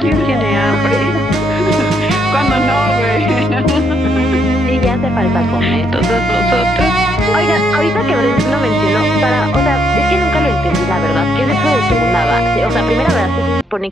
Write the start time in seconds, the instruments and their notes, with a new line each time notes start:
Already playing: upright piano C#3 G#3, glass harmonica G#4 C#6
0.11 fingered electric bass G#1, upright piano G#3, cello C#4, glass harmonica C#5 F5, kick, ride
0.51 upright piano G#3, ride
0.91 upright piano G#3, snare, ride
1.29 fingered electric bass G#1, upright piano G#3, cello D#4, glass harmonica C5 D#5 C6, snare
1.69 upright piano G#3, snare
1.90 snare
2.09 upright piano G#3, cello F#4, snare
2.47 fingered electric bass G#1, upright piano G#3, cello F4, kick, crash
2.86 upright piano G#3, ride
3.26 upright piano G#3, cello D#4
3.64 fingered electric bass D#2, cello C4, upright piano D#4, glass harmonica F5, snare
4.04 upright piano G#3, ride
4.43 upright piano G#3, ride
4.82 fingered electric bass F#1, upright piano F#3, cello A#3, glass harmonica D#4 D#5 F5 A#5, kick
5.21 upright piano F#3, ride
5.60 upright piano F#3
6.00 fingered electric bass A#1, upright piano F#3, cello F4, snare, ride
6.38 upright piano F#3, ride
6.78 upright piano F#3, cello F#4, kick
7.18 fingered electric bass G#1, upright piano G#3, glass harmonica G#4 C#5 D#5 C#6, cello G#4, kick, ride
7.57 upright piano G#3, ride
7.97 upright piano G#3, cello C#4
8.35 fingered electric bass G#1, upright piano G#3, cello D#4, glass harmonica G#4 C5 D#5 C6, snare, ride
8.76 upright piano G#3
9.15 upright piano G#3
9.54 fingered electric bass C#2, upright piano C#3, cello F4, glass harmonica C#5 F5 C#6, kick, ride
9.93 upright piano G#3, ride
10.33 upright piano C#3
10.72 fingered electric bass G#1, upright piano G#3, cello C#4, snare
11.12 upright piano C#3, ride
11.51 upright piano G#3, cello F#4, ride
11.90 fingered electric bass A#1, upright piano A#3, cello F4, glass harmonica A#4, kick, ride
12.29 upright piano A#3, ride
12.69 upright piano A#3, cello D#4, snare, ride
13.07 fingered electric bass F2, upright piano A#3, cello C#4, snare, ride
13.47 upright piano A#3, ride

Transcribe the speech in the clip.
Dios tiene hambre. Cuando no, güey. Sí, ya hace falta comer. Todos nosotros. Oigan, ahorita que Brent lo mencionó, para, o sea, es que nunca lo entendí, la verdad. ¿Qué es eso de segunda base? O sea, primera base se supone